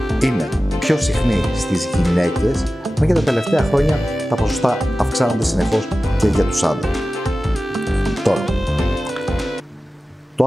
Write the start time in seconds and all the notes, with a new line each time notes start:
Already playing: C4 D4 F4 G4 A4
0.09 A1, kick, closed hi-hat
0.21 C4 F4 A4, closed hi-hat
0.31 G4
0.40 F4, closed hi-hat
0.48 G4
0.52 G1, kick, closed hi-hat
0.71 C4 F4 A4, closed hi-hat
0.83 D5, snare, clap, closed hi-hat
1.01 kick, closed hi-hat
1.13 F1 C4 F4 A4 C5, kick, closed hi-hat
1.32 E1, closed hi-hat
1.43 A1 A3 C4 E4 G4 B4 C5, kick, closed hi-hat
1.63 closed hi-hat
1.75 muted clean electric guitar stroke, closed hi-hat
1.93 G1 C4 G4 B4, kick, closed hi-hat
2.05 A4, snare, clap, closed hi-hat
2.24 C4 G4 B4, closed hi-hat
2.36 C2 C4 E4, kick, closed hi-hat
2.54 C2, kick, closed hi-hat
2.66 closed hi-hat
2.85 A3, closed hi-hat
2.97 A1, muted clean electric guitar stroke, kick, closed hi-hat
3.16 A3, snare, closed hi-hat
3.28 E5, muted clean electric guitar stroke, snare, clap, closed hi-hat
3.46 G3, closed hi-hat
3.58 G1 G3 D5, kick, closed hi-hat
3.77 E1, closed hi-hat
3.88 A1 A3 C4 E4 G4 B4, kick, closed hi-hat
4.08 closed hi-hat
4.19 muted clean electric guitar stroke, closed hi-hat
4.38 G1 C4 G4 B4 C5, kick, closed hi-hat
4.50 B4, snare, clap, closed hi-hat
4.69 C4 G4 B4, closed hi-hat
4.81 C2 C4 G4, kick, closed hi-hat
4.99 C2, closed hi-hat
5.11 C4 G4 B4, closed hi-hat
5.30 A3, closed hi-hat
5.42 A1, muted clean electric guitar stroke, kick, closed hi-hat
5.61 A3 C4 G4 B4, snare, closed hi-hat
5.73 E4, snare, clap, closed hi-hat
5.91 G3, kick, closed hi-hat
6.03 G1 C4 G4 B4, muted clean electric guitar stroke, kick, closed hi-hat
6.22 D2 A3, closed hi-hat
6.33 G1 G3 B3 C4 D4 F4 A4, kick, closed hi-hat
6.39 C4
6.52 closed hi-hat
6.64 muted clean electric guitar stroke, closed hi-hat
6.83 F1 C4 F4 G4 A4, kick, closed hi-hat
6.94 snare, clap, closed hi-hat
7.13 C4 F4 A4, closed hi-hat
7.25 A1 C4 A4, kick, closed hi-hat
7.44 A1, kick, closed hi-hat
7.56 G4, closed hi-hat
7.74 A3, closed hi-hat
7.87 G1, muted clean electric guitar stroke, kick, closed hi-hat
8.05 A3, snare, closed hi-hat
8.17 F4, muted clean electric guitar stroke, snare, clap, closed hi-hat
8.36 G3, closed hi-hat
8.48 F1 G3 C5, kick, closed hi-hat
8.67 D2, closed hi-hat
8.78 G1 G3 C4 D4 F4 A4 D5, kick, closed hi-hat
8.97 closed hi-hat
9.09 B4, muted clean electric guitar stroke, closed hi-hat
9.28 F1 C4 F4 A4, kick, closed hi-hat
9.39 snare, clap, closed hi-hat